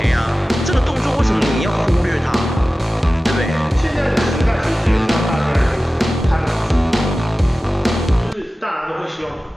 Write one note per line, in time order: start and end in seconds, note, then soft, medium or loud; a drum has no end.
0.04 0.22 E1 loud
0.04 kick loud
0.04 open hi-hat medium
0.26 0.44 G1 medium
0.50 0.68 E1 medium
0.50 snare loud
0.50 open hi-hat medium
0.73 0.91 E1 medium
0.73 kick medium
0.95 1.13 A1 medium
0.95 open hi-hat soft
1.19 1.37 A2 medium
1.19 kick medium
1.41 1.59 A1 medium
1.41 snare loud
1.41 open hi-hat soft
1.65 1.82 A1 medium
1.88 2.06 E1 medium
1.88 kick medium
1.88 open hi-hat soft
2.10 2.28 E1 medium
2.34 2.51 E1 medium
2.34 snare loud
2.34 open hi-hat medium
2.57 2.74 E1 medium
2.57 kick medium
2.79 2.97 A1 medium
2.79 open hi-hat soft
3.03 3.21 E2 medium
3.03 kick medium
3.25 3.43 G1 medium
3.25 snare loud
3.25 open hi-hat medium
3.48 3.66 D#2 medium
3.71 3.89 E1 medium
3.71 kick loud
3.71 open hi-hat medium
3.94 4.12 G1 medium
4.17 4.35 E1 medium
4.17 snare loud
4.17 open hi-hat medium
4.40 4.58 E1 medium
4.40 kick medium
4.63 4.82 A1 medium
4.63 open hi-hat medium
4.86 5.04 A2 medium
4.86 kick medium
5.09 5.27 A1 medium
5.09 snare loud
5.09 open hi-hat soft
5.32 5.50 D2 medium
5.55 5.73 E1 loud
5.55 kick loud
5.55 open hi-hat medium
5.78 5.96 E1 medium
6.01 6.19 E1 medium
6.01 snare loud
6.01 open hi-hat medium
6.24 6.42 E1 medium
6.24 kick medium
6.47 6.65 A1 loud
6.47 open hi-hat medium
6.70 6.88 E2 medium
6.70 kick medium
6.93 7.12 G1 loud
6.93 snare loud
6.93 open hi-hat medium
7.17 7.35 A1 medium
7.39 7.57 E1 loud
7.39 kick loud
7.39 open hi-hat medium
7.63 7.81 G1 medium
7.85 8.04 E1 loud
7.85 snare loud
7.85 open hi-hat medium
8.08 8.26 A#1 medium
8.08 kick medium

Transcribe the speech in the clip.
哎呀，这个动作为什么你要忽略它？对不对？现在的时代其实基本上大家已经是不太允许，就是大家都会希望